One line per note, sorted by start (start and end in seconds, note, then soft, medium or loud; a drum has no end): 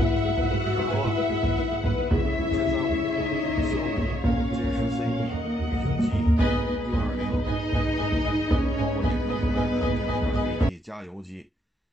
0.00 0.49 E4 medium
0.00 0.51 E5 medium
0.00 2.11 E5 medium
0.00 2.07 F#5 medium
0.11 0.18 G#2 soft
0.11 0.17 B4 soft
0.24 0.30 G#1 soft
0.24 0.32 G#2 soft
0.24 0.30 G#4 soft
0.37 0.44 G#2 medium
0.37 0.42 B4 medium
0.37 taiko medium
0.50 0.56 G#1 soft
0.50 0.58 G#2 soft
0.50 0.90 F#4 medium
0.50 0.56 B4 soft
0.50 0.90 F#5 medium
0.65 0.71 G#2 soft
0.65 0.70 G#4 soft
0.76 0.83 G#1 medium
0.76 0.83 G#2 medium
0.76 0.82 B4 medium
0.90 0.97 G#2 soft
0.90 1.04 G#4 medium
0.90 0.96 B4 soft
0.90 1.03 G#5 medium
1.02 1.09 G#1 medium
1.02 1.10 G#2 medium
1.02 1.84 E4 medium
1.02 1.08 B4 medium
1.02 1.82 E5 medium
1.17 1.24 G#2 soft
1.17 1.22 B4 soft
1.30 1.35 G#1 soft
1.30 1.37 G#2 medium
1.30 1.35 G#4 soft
1.43 1.49 G#2 medium
1.43 1.49 B4 medium
1.43 taiko medium
1.57 1.62 G#1 soft
1.57 1.63 G#2 soft
1.57 1.63 B4 soft
1.70 1.76 G#2 soft
1.70 1.75 G#4 soft
1.83 1.89 G#1 medium
1.83 1.90 G#2 medium
1.83 2.11 B3 medium
1.83 2.10 B4 medium
1.83 1.90 B4 medium
1.83 taiko medium
1.97 2.03 G#2 soft
1.97 2.03 B4 soft
2.10 2.16 C#2 medium
2.10 2.17 C#3 medium
2.10 3.16 E4 medium
2.10 2.17 G#4 medium
2.10 5.31 C#5 medium
2.10 3.17 E5 medium
2.10 4.23 E5 medium
2.10 taiko medium
2.25 2.30 C#3 soft
2.25 2.31 G#4 soft
2.38 2.44 C#2 soft
2.38 2.44 C#3 soft
2.38 2.44 E4 soft
2.51 2.57 C#3 medium
2.51 2.58 G#4 medium
2.51 taiko medium
2.65 2.70 C#2 soft
2.65 2.71 C#3 soft
2.65 2.71 G#4 soft
2.78 2.84 C#3 soft
2.78 2.83 E4 soft
2.92 2.97 C#2 medium
2.92 2.97 C#3 medium
2.92 2.97 G#4 medium
3.05 3.10 C#3 soft
3.05 3.10 G#4 soft
3.16 3.23 C#2 medium
3.16 3.23 C#3 medium
3.16 4.07 D#4 medium
3.16 3.23 G#4 medium
3.16 4.23 D#5 medium
3.31 3.36 C#3 soft
3.31 3.36 G#4 soft
3.43 3.50 C#2 soft
3.43 3.49 C#3 soft
3.43 3.49 E4 soft
3.57 3.62 C#3 soft
3.57 3.63 G#4 medium
3.57 taiko medium
3.70 3.76 C#2 soft
3.70 3.75 C#3 soft
3.70 3.76 G#4 soft
3.83 3.89 C#3 soft
3.83 3.89 E4 soft
3.96 4.02 C#2 soft
3.96 4.02 C#3 medium
3.96 4.03 G#4 soft
3.96 taiko medium
4.10 4.16 C#3 soft
4.10 4.15 G#4 soft
4.23 4.29 A#1 soft
4.23 4.29 A#2 medium
4.23 5.29 C#4 medium
4.23 4.29 A#4 medium
4.23 5.28 C#5 soft
4.23 5.29 F5 soft
4.23 taiko medium
4.37 4.42 A#2 soft
4.37 4.43 A#4 soft
4.50 4.56 A#1 soft
4.50 4.55 A#2 soft
4.50 4.56 F4 soft
4.63 4.69 A#2 soft
4.63 4.69 A#4 soft
4.63 taiko medium
4.77 4.82 A#1 soft
4.77 4.82 A#2 soft
4.77 4.83 A#4 soft
4.91 4.96 A#2 soft
4.91 4.96 F4 soft
5.04 5.09 A#1 soft
5.04 5.10 A#2 soft
5.04 5.10 A#4 soft
5.18 5.24 A#2 soft
5.18 5.24 A#4 soft
5.30 5.36 D#2 soft
5.30 5.37 D#2 soft
5.30 5.85 A#3 soft
5.30 5.85 A#4 soft
5.30 5.37 A#4 soft
5.30 6.18 D#5 soft
5.30 6.12 F#5 soft
5.45 5.50 D#2 soft
5.45 5.51 A#4 soft
5.58 5.64 D#2 soft
5.58 5.65 F#4 soft
5.72 5.77 D#2 soft
5.72 5.78 A#4 soft
5.72 taiko medium
5.85 5.91 D#2 soft
5.85 5.91 A#4 soft
5.85 taiko mid medium
5.99 6.04 D#2 soft
5.99 6.05 F#4 soft
5.99 taiko high medium
6.12 6.18 D#2 soft
6.12 6.19 D#2 soft
6.12 6.37 A#3 soft
6.12 6.37 A#4 soft
6.12 6.19 A#4 soft
6.12 taiko low-mid medium
6.25 6.32 D#2 soft
6.25 6.32 A#4 soft
6.25 taiko low medium
6.39 6.65 G#1 medium
6.39 7.41 B3 medium
6.39 10.57 D#4 medium
6.39 10.57 G#4 medium
6.39 10.57 B4 medium
6.39 6.64 B4 medium
6.39 7.42 B4 medium
6.39 10.57 D#5 medium
6.39 6.64 D#5 medium
6.39 10.58 D#5 medium
6.39 6.64 D#5 medium
6.39 6.64 G#5 medium
6.39 taiko medium
6.66 6.75 G#1 soft
6.66 6.74 B4 soft
6.66 6.74 D#5 soft
6.66 6.74 G#5 soft
6.92 7.02 G#1 soft
6.92 7.01 B4 soft
6.92 7.01 D#5 soft
6.92 7.00 G#5 soft
6.92 taiko medium
7.19 7.29 G#1 soft
7.19 7.28 B4 soft
7.19 7.27 D#5 soft
7.19 7.28 D#5 soft
7.19 7.27 G#5 soft
7.33 taiko medium
7.46 7.55 G#1 medium
7.46 8.51 D#4 medium
7.46 7.54 B4 soft
7.46 7.54 D#5 soft
7.46 7.55 D#5 soft
7.46 8.49 D#5 medium
7.46 7.55 G#5 soft
7.72 7.81 G#1 soft
7.72 7.81 B4 soft
7.72 7.82 D#5 soft
7.72 7.82 G#5 soft
7.72 taiko medium
7.98 8.08 G#1 soft
7.98 8.08 B4 soft
7.98 8.06 D#5 soft
7.98 8.08 D#5 soft
7.98 8.06 G#5 soft
8.12 taiko medium
8.25 8.34 G#1 soft
8.25 8.34 B4 soft
8.25 8.33 D#5 soft
8.25 8.34 D#5 soft
8.25 8.33 G#5 soft
8.51 8.60 G#1 medium
8.51 9.03 C#4 medium
8.51 8.59 B4 soft
8.51 9.03 C#5 medium
8.51 8.59 D#5 soft
8.51 8.59 G#5 soft
8.51 taiko medium
8.78 8.86 G#1 soft
8.78 8.86 B4 soft
8.78 8.86 D#5 soft
8.78 8.86 G#5 soft
9.03 9.12 G#1 medium
9.03 10.32 B3 medium
9.03 10.33 B4 medium
9.03 9.12 B4 soft
9.03 9.11 D#5 soft
9.03 9.12 D#5 soft
9.03 9.11 G#5 soft
9.03 taiko medium
9.28 9.38 G#1 soft
9.28 9.38 B4 soft
9.28 9.36 D#5 soft
9.28 9.37 D#5 soft
9.28 9.37 G#5 soft
9.43 taiko medium
9.55 9.64 G#1 medium
9.55 9.63 B4 medium
9.55 9.63 D#5 medium
9.55 9.65 D#5 soft
9.55 9.64 G#5 soft
9.82 9.91 G#1 medium
9.82 9.90 B4 soft
9.82 9.90 D#5 soft
9.82 9.91 D#5 medium
9.82 9.91 G#5 soft
9.82 taiko medium
10.08 10.17 G#1 medium
10.08 10.16 B4 soft
10.08 10.16 D#5 soft
10.08 10.16 D#5 medium
10.08 10.16 G#5 medium
10.22 taiko medium
10.34 10.43 G#1 medium
10.34 10.61 B3 medium
10.34 10.60 B4 medium
10.34 10.43 B4 soft
10.34 10.43 D#5 medium
10.34 10.43 D#5 soft
10.34 10.43 G#5 medium
10.60 10.69 A#1 medium
10.60 10.69 C#4 medium
10.60 10.69 A#4 medium
10.60 10.69 C#5 medium
10.60 10.69 E5 medium
10.60 taiko medium